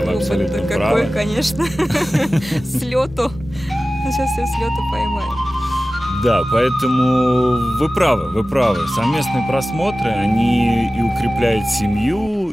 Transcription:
Already playing: C2 C3 D#3 F3 C5
2.59 C2
3.70 G#5
4.52 A#5
5.20 C6
5.29 D6
5.36 C6
5.45 D6
5.52 C6
5.60 D6
5.70 C6
5.92 F6
6.00 D#6
8.62 D6
8.74 D#6 F6
8.86 D6
8.91 C6
9.02 A#5
9.12 G#5
9.25 G5

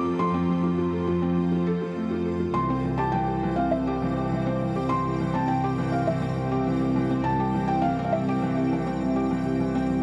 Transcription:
Already playing: F2 F3 C4 F4 A4 C5 D6
0.05 A4
0.19 F3 C6
0.34 C4
0.49 F3
0.63 F4
0.78 F3
0.93 A4
1.07 F3
1.22 C4
1.37 F3
1.52 F4
1.67 A4
1.82 F3
1.96 A3
2.11 F4
2.25 A4
2.40 F4
2.54 C2 E3 C4 C6
2.70 C4
2.84 E3
2.98 G4 A5
3.12 E3 G5
3.28 G4
3.34 G5
3.43 E3
3.56 C4 F5
3.71 E3 E5
3.87 G4
4.02 E3
4.17 G4
4.32 E3
4.46 C4
4.62 E3
4.76 G4
4.89 E3 C6
5.06 G4
5.20 E3
5.34 C4 A5
5.48 E3 G5
5.64 G4
5.78 E3
5.92 G4 F5
6.07 E3 E5
6.22 C4
6.37 E3
6.51 G4
6.67 E3
6.81 G4
6.96 E3
7.10 C4
7.22 E3 G5 A5
7.40 G4
7.54 E3
7.68 G4 G5
7.82 E3 F5
7.99 C4
8.05 F5
8.12 E3 E5
8.29 G4
8.42 E3
8.57 G4
8.72 E3
8.87 C4
9.01 E3
9.16 G4
9.31 E3
9.46 G4
9.60 E3
9.75 C4
9.90 E3

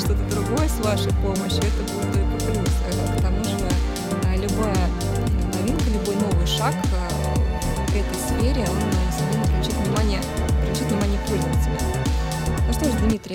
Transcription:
Already playing: G3 A#3 D5 F5
0.05 G1, kick, closed hi-hat
0.30 F3 A#3 D4 G4, open hi-hat
0.46 A#1, closed hi-hat
0.57 kick, snare, closed hi-hat
0.83 G1, open hi-hat
0.98 closed hi-hat
1.10 kick, closed hi-hat
1.36 G2, open hi-hat
1.49 F1 F3 A#3 D4 A4, closed hi-hat
1.62 kick, snare, closed hi-hat
1.88 G2, open hi-hat
2.02 G2, closed hi-hat
2.14 G1, kick, closed hi-hat
2.40 open hi-hat
2.54 A#1, closed hi-hat
2.66 kick, snare, closed hi-hat
2.92 G1, open hi-hat
3.07 closed hi-hat
3.18 kick, closed hi-hat
3.44 G2 F3 A#3 D4 G4, open hi-hat
3.59 F1, closed hi-hat
3.70 F3 A#3 D4 G4, kick, snare, closed hi-hat
3.96 G2, open hi-hat
4.10 G2 F3 A#3 D4 G4, closed hi-hat
4.23 G1, kick, closed hi-hat
4.37 closed hi-hat
4.48 F3 A#3 D4 G4, open hi-hat
4.63 A#1, closed hi-hat
4.75 kick, snare, closed hi-hat
5.01 G1, open hi-hat
5.15 closed hi-hat
5.27 kick, closed hi-hat
5.42 closed hi-hat
5.53 G2, open hi-hat
5.66 F1 F3 A#3 D4 A4, closed hi-hat
5.79 kick, snare, closed hi-hat
5.94 closed hi-hat
6.05 G2, open hi-hat
6.20 G2, closed hi-hat
6.31 D2 C5 D#5 F#5 A5, kick, closed hi-hat
6.58 open hi-hat
6.72 F#2, closed hi-hat
6.84 kick, snare, closed hi-hat
7.10 D2, open hi-hat
7.24 closed hi-hat
7.36 kick, closed hi-hat
7.62 D1 D#3 A#3 C4 F#4, open hi-hat
7.76 C2, closed hi-hat
7.88 D#3 A#3 C4 F#4, kick, snare, closed hi-hat
8.14 D1, open hi-hat
8.28 D1 D#3 A#3 C4 F#4, closed hi-hat
8.40 D2, kick, closed hi-hat
8.66 D#3 A#3 C4 F#4, open hi-hat
8.81 F#2, closed hi-hat
8.92 kick, snare, closed hi-hat
9.18 D2, open hi-hat
9.33 closed hi-hat
9.44 kick, closed hi-hat
9.70 D1, open hi-hat
9.84 C2 D#3 A#3 C4 A4, closed hi-hat
9.96 kick, snare, closed hi-hat
10.22 D1, open hi-hat
10.37 D1, closed hi-hat
10.48 D2 A5, kick, closed hi-hat
10.75 open hi-hat
10.89 F#2, closed hi-hat
11.01 kick, snare, closed hi-hat
11.27 D2, open hi-hat
11.42 closed hi-hat
11.53 kick, closed hi-hat
11.79 D1 D#3 A#3 C4 F#4, open hi-hat
11.94 C2, closed hi-hat
12.05 D#3 A#3 C4 F#4, kick, snare, closed hi-hat
12.32 D1, open hi-hat
12.46 D1 D#3 A#3 C4 F#4, closed hi-hat
12.58 D2, kick, closed hi-hat
12.72 closed hi-hat
12.83 D#3 A#3 C4 F#4, open hi-hat
12.98 F#2, kick, closed hi-hat
13.10 kick, snare, closed hi-hat

